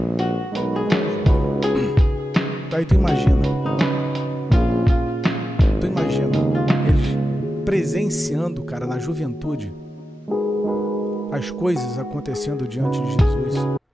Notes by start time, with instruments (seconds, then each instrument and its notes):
Already playing: tuba A#1, reed electric piano G#3 D#4 F#4 A#4 B4
0.19 hollow-body jazz guitar F#4, closed hi-hat
0.52 tuba B1, reed electric piano G#3 D#4 F#4 A#4, closed hi-hat
0.57 reed electric piano B4
0.76 hollow-body jazz guitar G#4
0.87 reed electric piano G#3 D#4 F#4 A#4, closed hi-hat
0.92 reed electric piano C#5, snare
1.24 tuba C#2, reed electric piano C#3 C#4 D#4, kick, closed hi-hat
1.28 reed electric piano F#4 B4
1.63 hollow-body jazz guitar G#4, closed hi-hat
1.97 hollow-body jazz guitar G#4, kick, closed hi-hat
2.34 snare, closed hi-hat
2.71 closed hi-hat
2.91 tuba C#2, kick
3.08 hollow-body jazz guitar F#4, closed hi-hat
3.27 kick
3.40 reed electric piano C#3 C#4 D#4 F#4, closed hi-hat
3.45 reed electric piano B4
3.64 tuba G#1, hollow-body jazz guitar D#4
3.77 reed electric piano C#3 C#4 D#4, snare, closed hi-hat
3.81 reed electric piano F#4 B4
4.15 closed hi-hat
4.50 tuba A#1, reed electric piano A#2 A#3 C#4, kick, closed hi-hat
4.54 hollow-body jazz guitar F4, reed electric piano F4 G#4
4.87 hollow-body jazz guitar F4, kick, closed hi-hat
5.23 snare, closed hi-hat
5.59 tuba G#1, kick, snare, closed hi-hat
5.93 tuba C#2, reed electric piano C#3 G#3 B3 D#4, closed hi-hat
5.98 reed electric piano F4, hollow-body jazz guitar G#4
6.30 tuba D#2, reed electric piano C#3 G#3 B3 D#4, closed hi-hat
6.36 reed electric piano G#4
6.55 hollow-body jazz guitar F4
6.67 reed electric piano C#3 G#3 B3 D#4, snare, closed hi-hat
6.72 reed electric piano F4
6.89 kick
7.04 tuba C#2, closed hi-hat
7.39 reed electric piano D#3 A#3 F4 F#4, hollow-body jazz guitar G#4
7.44 reed electric piano G#4 C#5
7.74 reed electric piano D#3 A#3 F4 F#4, hollow-body jazz guitar G#4
7.78 reed electric piano G#4 C#5
8.87 hollow-body jazz guitar F#4
9.44 hollow-body jazz guitar D#4
10.28 reed electric piano G#3 D#4 F#4, hollow-body jazz guitar G#4
10.32 reed electric piano A#4 B4
10.64 reed electric piano G#3 D#4 F#4 A#4, hollow-body jazz guitar G#4
10.69 reed electric piano B4
11.76 hollow-body jazz guitar F#4
12.33 hollow-body jazz guitar G#4
12.80 reed electric piano C#3 C#4 D#4 F#4
12.85 reed electric piano B4
13.19 hollow-body jazz guitar G#4, kick, closed hi-hat
13.52 reed electric piano C#3 C#4 D#4 F#4, closed hi-hat
13.57 hollow-body jazz guitar G#4, reed electric piano B4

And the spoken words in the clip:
Tudo jovem. Aí tu imagina. Tu imagina eles presenciando, cara, na juventude, as coisas acontecendo diante de Jesus